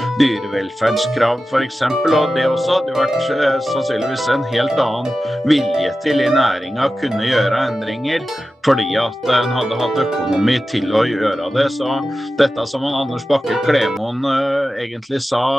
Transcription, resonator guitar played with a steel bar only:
0.00 B4
0.87 D#5
1.54 D5
1.90 D5
2.08 E5
2.95 D5
3.08 D#5
3.13 E5
3.66 D5
4.02 E5
4.18 B4
4.52 D5
4.70 E5
5.05 D5
5.58 D5
5.74 E5
6.10 D5
6.26 E5
7.11 E5
7.32 D5
9.25 G4 B4
9.43 G4 B4
9.61 E4 A4
9.80 E4 A4
9.95 D4 G4
10.12 D4 G4
10.32 E4
13.46 G4 B4
13.63 G4 B4
13.81 E4 A4

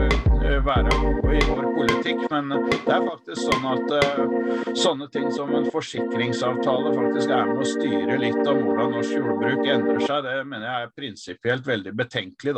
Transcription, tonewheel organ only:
Already playing: A#3 D4 G4 A#4
0.26 A#3 D4 G4 A#4
0.76 A#3 D4 G4 A#4
1.23 A#3 D4 G4 A#4
1.56 A#3 C4 F4 A#4
2.06 A#3 C4 F4 A#4
2.54 A#3 C4 F4 A#4
2.86 A#3 C4 F4 A#4
3.36 A#3 C4 F4 A#4
3.69 A#3 C4 F4 A#4
4.17 A#3 C4 F4 A#4
4.67 A#3 C4 F4 A#4
5.15 A#3 C4 F4 A#4
5.47 A#3 C4 F4 A#4
5.97 A#3 C4 F4 A#4
6.45 A#3 C4 F4 A#4
6.78 A#3 D4 G4 A#4

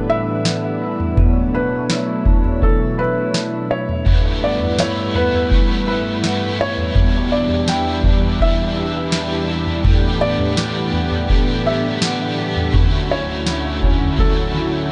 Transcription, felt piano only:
0.10 E5
1.55 B4
2.63 A4
2.99 B4
3.71 C#5
4.44 D5
4.80 C#5
5.16 B4
5.88 B4
6.61 C#5
7.32 D5
7.69 G5
8.42 E5
10.21 D5
11.66 E5
13.11 C#5
14.20 A4

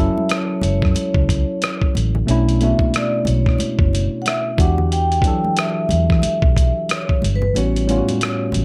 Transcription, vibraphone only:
Already playing: E5
0.32 C#5
0.64 C#5
2.62 E5
2.96 D5
3.28 C#5
4.22 F#5
4.27 E5
4.60 F#5
4.93 G5
5.59 E5
5.93 E5
6.91 C#5
7.36 B4
7.57 C#5

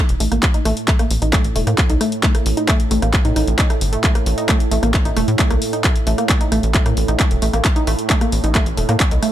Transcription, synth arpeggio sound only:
0.20 A3
0.32 A#3
0.54 D#4
0.65 A3
0.88 A3
0.99 A#3
1.22 D#4
1.33 A3
1.56 A3
1.67 A#3
1.90 D#4
2.01 A3
2.23 A3
2.35 A#3
2.57 D#4
2.68 A3
2.91 A3
3.02 A#3
3.25 D#4
3.36 D#4
3.59 D#4
3.70 A3
3.93 A3
4.04 A3
4.15 A#3
4.38 D#4
4.49 A3
4.71 A3
4.83 A#3
5.05 D#4
5.17 A3
5.39 A3
5.50 A#3
5.73 D#4
5.84 A3
6.07 A3
6.18 A#3
6.41 D#4
6.52 A3
6.74 A3
6.86 A#3
7.08 D#4
7.20 A3
7.42 A3
7.53 A#3
7.76 D#4
7.87 A3
8.10 A3
8.21 A#3
8.44 D#4
8.55 A3
8.78 A3
8.89 A#3
9.11 D#4
9.23 A3

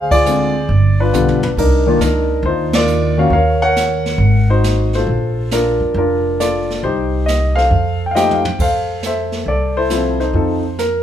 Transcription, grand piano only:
Already playing: G#4 C5 F5
0.11 F4 G#4 D5
0.25 D3 G#3 C4 F4
1.00 D4 F4 B4
1.13 D3 G3 B3 F4
1.43 B4
1.58 D4 D#4 A#4
1.87 D#3 A#3 D4 F4
2.01 D4 D#4 A#4
2.46 D#4 F4 C5
2.75 F4 A#4 D5
3.18 D#3 A#3 C#4 F#4 F5
3.33 A#4 C#5 F5
3.62 A#4 C#5 F#5
4.50 D#4 F#4 C5
4.95 F4 A4 C5
5.53 D4 F4 A#4
5.97 D4 F4 A#4
6.40 F4 A4 D5
6.84 D#4 G4 C5
7.26 D#5
7.56 A4 C5 F5
8.06 G5
8.11 D#5 F5
8.15 F3 A3 D#4 G4 C5 G5
8.21 D#5
8.32 F5
8.60 A4 C5 F5
9.05 A4 C5 E5
9.48 A4 D5
9.77 E4 A4 C5
9.91 F3 C4 E4 A4
10.20 D#4 A4 C5
10.35 F3 C4 D#4 A4
10.79 A#4

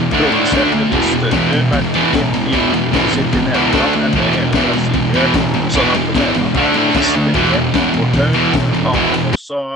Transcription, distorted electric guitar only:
0.12 D3 A3 D4
0.33 D3 A3 D4
0.53 D3 A3 D4
0.73 D3 A3
0.92 E2 B2 E3
1.12 E2 B2
1.32 E2 B2 E3
1.54 E2 B2
1.74 E2 B2
1.94 E2 B2 E3
2.14 E2 B2
2.33 E2 B2
2.53 E2 B2 E3
2.73 E2 B2
2.92 E2 B2 E3
3.13 E2 B2
3.33 E2 B2
3.53 E2 B2 E3
3.73 D3 A3 D4
3.95 D3 A3
4.15 E2 B2 E3
4.34 E2 B2
4.54 E2 B2 E3
4.75 E2 B2
4.94 E2 B2
5.14 E2 B2 E3
5.35 E2 B2
5.55 E2 B2
5.74 E2 B2 E3
5.95 E2 B2
6.15 E2 B2 E3
6.36 E2 B2
6.56 D3 A3 D4
6.76 D3 A3 D4
6.96 D3 A3 D4
7.16 D3 A3
7.34 E2 B2 E3
7.55 E2 B2
7.74 E2 B2 E3
7.94 E2 B2
8.14 E2 B2
8.33 E2 B2 E3
8.53 E2 B2
8.73 E2 B2
8.94 E2 B2 E3
9.13 E2 B2
9.33 E2

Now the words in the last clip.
produserte de større verdier i jordbruket sitt i Nederland enn det hele Brasil gjør. Sånn at Nederland er en ekstrem importør av også